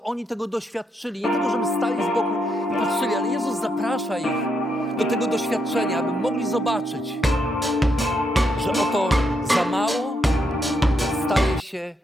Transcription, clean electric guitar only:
1.24 1.98 G3 medium
1.24 1.98 D4 medium
1.24 1.98 F4 medium
1.24 2.00 A#4 medium
1.98 2.72 G3 medium
1.98 2.73 D4 medium
1.98 2.74 F4 medium
1.98 2.77 A#4 medium
2.72 4.24 G3 soft
2.72 4.24 D4 medium
2.72 4.25 F4 medium
2.78 4.27 A#4 medium
4.24 4.96 C3 medium
4.24 4.98 A#3 medium
4.24 4.98 D#4 medium
4.24 4.99 G4 medium
4.97 5.71 C3 medium
4.97 5.74 A#3 medium
4.97 5.74 D#4 medium
4.97 5.74 G4 medium
5.72 7.23 C3 medium
5.72 7.23 A#3 soft
5.72 7.23 D#4 medium
5.78 7.24 G4 medium
7.23 7.97 A#3 medium
7.23 7.99 D4 medium
7.23 7.98 A4 medium
7.23 7.99 C5 medium
7.98 8.72 A#3 medium
7.98 8.74 D4 medium
7.98 8.74 A4 medium
7.98 8.75 C5 medium
8.72 10.24 A#3 medium
8.72 10.25 D4 medium
8.76 10.25 A4 medium
8.76 10.26 C5 medium
10.24 10.98 D#3 medium
10.24 11.00 A#3 medium
10.24 11.01 D4 medium
10.24 11.01 G4 medium
10.99 11.61 D#3 medium
10.99 11.61 A#3 medium
10.99 11.61 D4 medium
10.99 11.61 G4 medium

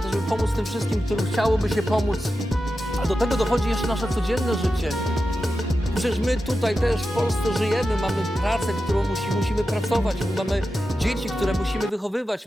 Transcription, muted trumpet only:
0.13 0.89 A#4 loud
2.52 2.77 B4 loud
2.79 3.07 B4 loud
3.05 3.58 G#4 loud
3.58 4.02 G#4 loud
4.00 4.38 F#4 medium
4.38 4.62 F#4 medium
4.65 4.76 F#4 medium
4.91 5.66 A#4 loud
6.77 7.05 F#4 medium
7.04 7.30 G#4 medium
7.30 7.85 G#4 loud
7.83 8.38 A4 loud
8.37 8.91 B4 loud
8.90 9.95 A#4 loud
10.76 11.00 D#4 medium
11.02 11.14 D#4 medium
11.28 11.83 F#4 loud
11.81 11.90 G#4 loud

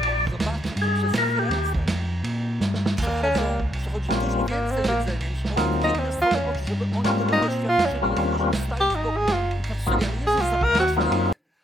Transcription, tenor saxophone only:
3.02 3.23 A#3 medium
3.23 3.39 C#4 loud
3.38 3.61 A#3 medium
4.51 4.73 A#3 medium
4.72 4.84 C4 loud
4.88 5.01 A#3 medium
5.84 6.00 D#4 loud
5.99 6.20 C4 medium
6.21 6.36 F4 loud
6.35 6.57 C#4 medium
7.33 7.49 D#4 loud
7.48 7.68 C4 medium
7.69 7.87 F4 loud
7.85 8.06 C#4 medium
8.80 8.97 G4 loud
8.96 9.18 D#4 medium
9.17 9.35 G#4 loud
9.33 9.54 F4 medium
10.27 10.43 G#4 loud
10.42 10.65 F4 medium
10.64 10.76 A#4 loud
10.80 10.92 F#4 medium

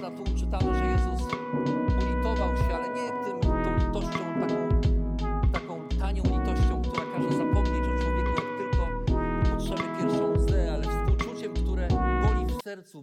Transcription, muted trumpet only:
0.62 1.16 F#4 loud
1.20 3.39 B4 medium
3.44 3.98 D#4 loud
4.02 4.80 E4 medium
5.21 5.41 G#4 medium
6.26 6.81 F#4 medium
6.85 9.04 B4 medium
9.09 9.63 D#4 loud
9.67 10.45 E4 medium
10.85 11.05 G#4 medium
11.91 12.46 F#4 loud
12.50 12.61 B4 medium

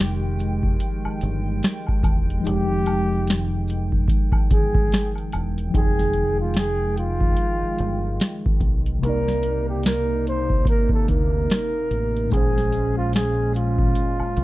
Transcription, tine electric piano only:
0.00 2.39 F3 medium
0.00 2.45 G#3 medium
0.00 2.41 D#4 soft
0.00 2.43 G4 medium
2.41 5.68 F3 medium
2.41 5.69 D#4 soft
2.47 5.73 G#3 medium
2.47 5.71 G5 medium
5.70 8.97 F3 medium
5.70 8.99 D#4 soft
5.77 9.02 G#4 medium
5.77 9.00 G5 soft
8.99 12.26 C3 medium
8.99 12.27 A#3 soft
9.06 12.29 D#4 soft
9.06 12.31 D5 medium
12.27 14.44 A#2 medium
12.27 14.44 G#3 medium
12.34 14.44 C#4 soft
12.34 14.44 C5 medium

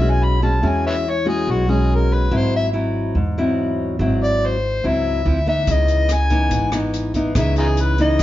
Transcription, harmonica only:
0.00 0.12 E5 medium
0.11 0.26 G#5 medium
0.24 0.42 B5 medium
0.43 0.69 A5 medium
0.68 0.86 G#5 medium
0.87 0.95 B4 medium
0.87 0.94 C#5 medium
0.87 1.11 E5 medium
1.10 1.28 C#5 medium
1.28 1.52 G#4 medium
1.51 1.72 F#4 medium
1.70 1.96 G#4 medium
1.95 2.15 A#4 medium
2.14 2.39 B4 medium
2.37 2.55 C5 medium
2.56 2.68 E5 medium
4.23 4.48 D5 medium
4.46 4.89 C5 medium
4.87 5.48 E5 medium
5.49 5.74 E5 medium
5.72 6.15 D#5 medium
6.13 6.74 G#5 medium
7.39 7.57 E5 medium
7.58 7.67 D#4 soft
7.58 7.66 F4 soft
7.58 7.82 G#4 medium
7.81 8.00 B4 medium
8.01 8.23 D#5 medium

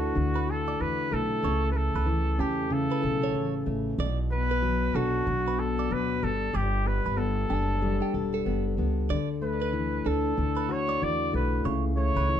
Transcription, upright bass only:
0.00 0.14 D2 medium
0.16 0.76 D2 medium
0.81 1.10 E2 medium
1.12 1.42 B1 medium
1.44 1.91 C#2 medium
1.94 2.36 C#2 medium
2.39 2.87 E2 medium
3.04 3.35 B1 medium
3.35 3.65 A1 medium
3.66 3.96 A1 medium
3.98 4.91 B1 loud
4.95 5.24 B1 medium
5.27 5.87 B1 medium
5.91 6.20 D2 medium
6.23 6.52 G1 medium
6.55 7.02 G1 medium
7.06 7.47 G1 medium
7.50 7.98 F#1 medium
8.14 8.44 E1 medium
8.46 8.76 F#1 medium
8.78 9.08 C#2 medium
9.10 10.02 D2 medium
10.06 10.35 D2 medium
10.38 10.98 D2 medium
11.02 11.31 E2 medium
11.34 11.63 B1 medium
11.65 12.12 C#2 medium
12.16 12.39 C#2 medium

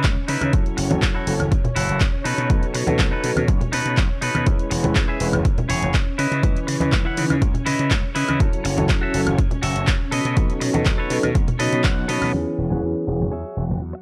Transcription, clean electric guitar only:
0.28 0.53 D#4 medium
0.28 0.53 E4 medium
0.28 0.54 B4 medium
0.77 muted clean electric guitar stroke loud
0.90 muted clean electric guitar stroke soft
1.02 muted clean electric guitar stroke soft
1.14 1.33 E4 medium
1.14 1.33 F#4 medium
1.14 1.34 A4 medium
1.51 muted clean electric guitar stroke soft
1.76 2.00 E4 loud
1.76 2.01 F#4 loud
1.76 2.01 A4 loud
2.24 2.65 D#4 medium
2.24 2.65 A4 medium
2.24 2.65 B4 loud
2.74 muted clean electric guitar stroke loud
2.87 muted clean electric guitar stroke soft
2.98 muted clean electric guitar stroke soft
3.11 3.30 D#4 medium
3.11 3.30 A4 medium
3.11 3.31 B4 loud
3.48 muted clean electric guitar stroke soft
3.72 3.97 D#4 loud
3.72 3.98 A4 loud
3.72 3.98 B4 loud
4.21 4.46 D#4 medium
4.21 4.47 A4 medium
4.21 4.47 B4 medium
4.71 muted clean electric guitar stroke loud
4.84 muted clean electric guitar stroke soft
4.95 muted clean electric guitar stroke soft
5.08 5.27 E4 medium
5.08 5.27 G#4 medium
5.08 5.27 E5 medium
5.44 muted clean electric guitar stroke soft
5.69 5.94 E4 loud
5.69 5.94 G#4 loud
5.69 5.95 C#5 loud
6.18 6.58 E4 medium
6.18 6.59 B4 medium
6.18 6.59 D#5 medium
6.67 muted clean electric guitar stroke loud
6.80 muted clean electric guitar stroke soft
6.92 muted clean electric guitar stroke soft
7.05 7.23 E4 medium
7.05 7.24 B4 medium
7.05 7.24 F#5 medium
7.41 muted clean electric guitar stroke soft
7.66 7.91 E4 loud
7.66 7.91 B4 loud
7.66 7.91 D#5 loud
8.15 8.40 E4 medium
8.15 8.40 B4 medium
8.15 8.41 D#5 medium
8.64 muted clean electric guitar stroke loud
8.77 muted clean electric guitar stroke soft
8.89 muted clean electric guitar stroke soft
9.01 9.20 F#4 medium
9.01 9.20 A4 medium
9.01 9.21 E5 loud
9.38 muted clean electric guitar stroke soft
9.62 9.87 F#4 loud
9.62 9.88 A4 loud
9.62 9.88 E5 loud
10.11 10.52 A4 medium
10.11 10.52 B4 medium
10.11 10.52 D#5 loud
10.60 muted clean electric guitar stroke loud
10.73 muted clean electric guitar stroke soft
10.85 muted clean electric guitar stroke soft
10.98 11.17 A4 medium
10.98 11.17 B4 medium
10.98 11.17 C#5 medium
11.35 muted clean electric guitar stroke soft
11.59 11.84 A4 loud
11.59 11.84 B4 loud
11.59 11.84 D#5 loud
11.84 12.07 F#5 medium
12.08 12.33 A4 medium
12.08 12.32 B4 medium
12.08 12.32 C#5 medium
12.08 12.34 D#5 loud
12.33 muted clean electric guitar stroke medium
12.46 muted clean electric guitar stroke soft
12.70 12.82 G#4 medium
12.70 12.83 C#5 medium
12.70 12.83 F#5 medium
12.95 muted clean electric guitar stroke soft
13.31 13.63 G#4 medium
13.31 13.63 C#5 medium
13.31 13.64 E5 medium
13.93 muted clean electric guitar stroke medium

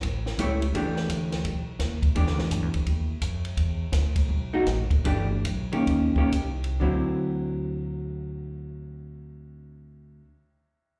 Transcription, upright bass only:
0.03 0.37 A1 medium
0.38 0.73 C#2 medium
0.74 1.08 E2 medium
1.09 1.43 D2 medium
1.44 1.79 B1 medium
1.80 2.14 D#2 medium
2.15 2.27 E2 medium
2.27 2.38 D2 soft
2.39 2.50 B1 medium
2.51 2.62 F#2 medium
2.62 2.74 E2 soft
2.75 2.85 D2 medium
2.86 3.20 D#2 medium
3.22 3.56 F2 medium
3.57 3.91 E2 medium
3.92 4.27 D2 medium
4.29 4.65 B1 medium
4.66 4.80 A1 medium
4.79 4.91 F#1 medium
4.91 5.03 D#1 medium
5.04 5.43 G1 medium
5.45 5.86 B1 medium
5.87 6.31 D#2 medium
6.33 6.80 C2 medium
6.81 10.20 D2 medium

